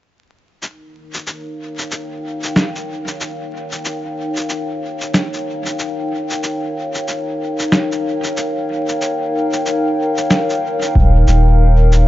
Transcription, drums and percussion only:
0.62 shaker soft
1.14 shaker soft
1.27 shaker soft
1.78 shaker soft
1.91 shaker soft
2.43 shaker soft
2.56 snare medium
2.56 shaker soft
2.75 shaker soft
3.07 shaker soft
3.20 shaker soft
3.72 shaker soft
3.85 shaker medium
4.36 shaker soft
4.49 shaker soft
5.01 shaker soft
5.14 snare medium
5.14 shaker medium
5.33 shaker soft
5.66 shaker soft
5.79 shaker soft
6.30 shaker soft
6.43 shaker soft
6.95 shaker soft
7.08 shaker soft
7.59 shaker soft
7.72 snare medium
7.72 shaker medium
7.92 shaker soft
8.24 shaker soft
8.37 shaker soft
8.88 shaker soft
9.01 shaker soft
9.53 shaker soft
9.66 shaker soft
10.17 shaker soft
10.31 snare medium
10.31 shaker soft
10.50 shaker soft
10.82 shaker soft
10.95 kick medium
11.28 shaker medium
11.92 shaker medium

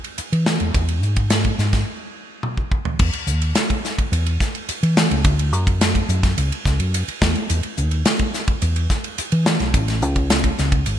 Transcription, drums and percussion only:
0.04 ride soft
0.18 hi-hat pedal medium
0.18 ride medium
0.33 ride medium
0.46 snare loud
0.46 hi-hat pedal medium
0.60 ride soft
0.74 kick medium
0.74 hi-hat pedal medium
0.74 ride medium
0.88 ride medium
1.03 hi-hat pedal medium
1.16 kick medium
1.16 ride medium
1.30 snare medium
1.30 hi-hat pedal medium
1.30 ride medium
1.44 kick medium
1.44 ride soft
1.59 snare soft
1.59 hi-hat pedal medium
1.73 kick medium
1.73 snare soft
1.73 ride medium
2.43 high tom soft
2.57 kick soft
2.72 kick medium
2.85 floor tom medium
2.99 kick loud
2.99 crash medium
3.13 ride medium
3.27 hi-hat pedal medium
3.42 ride medium
3.55 snare medium
3.55 hi-hat pedal medium
3.55 ride medium
3.70 kick medium
3.70 ride soft
3.85 snare soft
3.85 hi-hat pedal medium
3.98 kick medium
3.98 ride medium
4.13 hi-hat pedal medium
4.13 ride medium
4.26 ride soft
4.40 kick medium
4.40 snare soft
4.40 hi-hat pedal medium
4.55 ride soft
4.69 hi-hat pedal medium
4.69 ride medium
4.83 ride medium
4.97 snare loud
4.97 hi-hat pedal medium
5.11 ride medium
5.24 kick loud
5.24 hi-hat pedal medium
5.24 ride medium
5.39 ride medium
5.53 hi-hat pedal medium
5.67 kick medium
5.67 ride medium
5.81 snare medium
5.81 hi-hat pedal medium
5.81 ride medium
5.95 kick medium
5.95 ride medium
6.09 hi-hat pedal medium
6.23 kick medium
6.23 snare soft
6.23 ride medium
6.38 hi-hat pedal medium
6.38 ride medium
6.52 ride medium
6.65 kick medium
6.65 snare soft
6.65 hi-hat pedal medium
6.80 ride medium
6.94 hi-hat pedal medium
6.94 ride medium
7.08 ride medium
7.22 kick medium
7.22 snare loud
7.22 hi-hat pedal medium
7.35 ride soft
7.50 hi-hat pedal medium
7.50 ride medium
7.63 ride medium
7.77 hi-hat pedal medium
7.91 ride medium
8.05 snare medium
8.05 hi-hat pedal medium
8.05 ride medium
8.19 kick medium
8.19 ride soft
8.34 snare soft
8.34 hi-hat pedal medium
8.48 kick medium
8.48 ride medium
8.62 hi-hat pedal medium
8.62 ride medium
8.76 ride medium
8.90 kick medium
8.90 snare soft
8.90 hi-hat pedal medium
9.04 ride soft
9.18 hi-hat pedal medium
9.18 ride medium
9.32 ride medium
9.46 snare loud
9.46 hi-hat pedal medium
9.60 snare soft
9.60 ride soft
9.74 kick loud
9.74 hi-hat pedal medium
9.74 ride medium
9.88 snare soft
9.88 ride medium
10.02 hi-hat pedal medium
10.16 kick medium
10.16 ride medium
10.30 snare medium
10.30 hi-hat pedal medium
10.30 ride medium
10.44 kick medium
10.44 ride medium
10.58 snare soft
10.58 hi-hat pedal medium
10.72 kick medium
10.72 ride medium
10.86 hi-hat pedal medium
10.86 ride medium

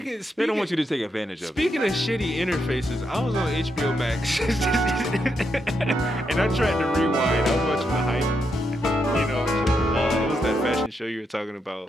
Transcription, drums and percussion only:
1.57 kick soft
1.57 open hi-hat soft
1.89 closed hi-hat soft
2.20 kick soft
2.20 open hi-hat soft
2.52 cross-stick soft
2.52 closed hi-hat soft
2.83 kick soft
2.83 open hi-hat soft
3.14 closed hi-hat soft
3.34 open hi-hat soft
3.46 kick soft
3.46 open hi-hat soft
3.77 cross-stick medium
3.77 closed hi-hat soft
3.98 open hi-hat soft
4.10 kick soft
4.10 open hi-hat soft
4.41 closed hi-hat soft
4.61 open hi-hat soft
4.73 kick soft
4.73 open hi-hat soft
5.04 cross-stick medium
5.04 closed hi-hat soft
5.36 kick soft
5.36 open hi-hat soft
5.69 closed hi-hat soft
5.99 kick soft
5.99 open hi-hat soft
6.31 cross-stick medium
6.31 closed hi-hat soft
6.50 open hi-hat soft
6.63 kick soft
6.63 open hi-hat soft
6.94 closed hi-hat soft
7.14 open hi-hat soft
7.26 kick soft
7.26 open hi-hat soft
7.46 snare medium
7.46 ride medium
7.77 open hi-hat soft
7.89 kick soft
7.89 open hi-hat soft
8.21 closed hi-hat medium
8.41 open hi-hat soft
8.53 kick soft
8.53 open hi-hat soft
8.85 cross-stick medium
8.85 closed hi-hat soft
9.04 open hi-hat soft
9.16 kick soft
9.16 open hi-hat soft
9.47 closed hi-hat medium
9.67 kick medium
9.67 ride medium
10.10 cross-stick medium
10.10 closed hi-hat medium
10.30 open hi-hat soft
10.42 kick soft
10.42 open hi-hat soft
10.73 closed hi-hat medium

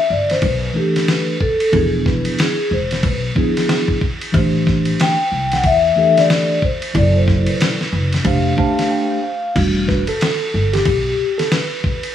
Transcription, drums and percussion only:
0.30 snare soft
0.30 ride soft
0.42 kick loud
0.42 ride medium
0.96 snare soft
0.96 ride medium
1.08 snare loud
1.08 hi-hat pedal medium
1.08 ride medium
1.40 kick medium
1.60 ride medium
1.73 kick loud
1.73 ride medium
2.06 kick medium
2.06 snare soft
2.25 ride medium
2.39 snare loud
2.39 hi-hat pedal medium
2.39 ride medium
2.91 snare soft
2.91 ride medium
3.03 kick medium
3.03 ride medium
3.36 kick medium
3.57 snare soft
3.57 ride medium
3.69 snare loud
3.69 hi-hat pedal medium
3.69 ride medium
3.88 kick medium
4.01 kick medium
4.21 ride medium
4.34 kick loud
4.34 ride medium
4.67 kick medium
4.67 snare soft
4.85 ride medium
5.00 snare loud
5.00 hi-hat pedal medium
5.00 ride medium
5.52 snare soft
5.52 ride medium
5.64 kick medium
5.64 ride medium
6.17 snare soft
6.17 ride medium
6.30 snare loud
6.30 hi-hat pedal medium
6.30 ride medium
6.62 kick medium
6.82 ride medium
6.95 kick loud
6.95 ride medium
7.28 kick medium
7.28 snare soft
7.47 ride medium
7.61 snare loud
7.61 hi-hat pedal medium
7.61 ride medium
7.81 snare soft
8.12 snare soft
8.12 ride medium
8.25 kick loud
8.25 ride medium
8.58 kick medium
8.79 snare soft
8.79 ride medium
9.56 kick loud
9.56 crash medium
9.56 ride medium
9.89 kick medium
9.89 snare soft
10.07 ride medium
10.21 snare loud
10.21 hi-hat pedal medium
10.21 ride medium
10.73 snare soft
10.73 ride medium
10.85 kick loud
10.85 ride medium
11.39 snare soft
11.39 ride medium
11.52 snare loud
11.52 hi-hat pedal medium
11.52 ride medium
11.84 kick medium
12.03 ride medium

